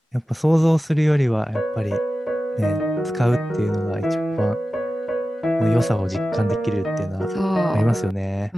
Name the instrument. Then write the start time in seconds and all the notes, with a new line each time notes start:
grand piano
1.55 B3 B4 C#5
1.91 B3 B4 C#5
2.26 B3 B4 C#5
2.62 D#3 D#4 D#5
2.80 D#3 D#4 D#5
2.97 F#3 F#4 A#4
3.32 D#3 D#4 D#5
3.49 F#3 F#4 A#4
3.67 F#3 F#4 A#4
4.03 E3 E4 E5
4.37 B3 B4 C#5
4.73 B3 B4 C#5
5.08 B3 B4 C#5
5.43 E3 E4 E5
5.61 E3 E4 E5
5.79 B3 B4 C#5
6.15 E3 E4 E5
6.32 A#3 A#4 D5
6.49 A#3 A#4 D5
6.85 D#3 D#4 D#5
7.20 F#3 F#4 A#4
7.55 D#3 D#4 D#5
7.91 F#3 F#4 A#4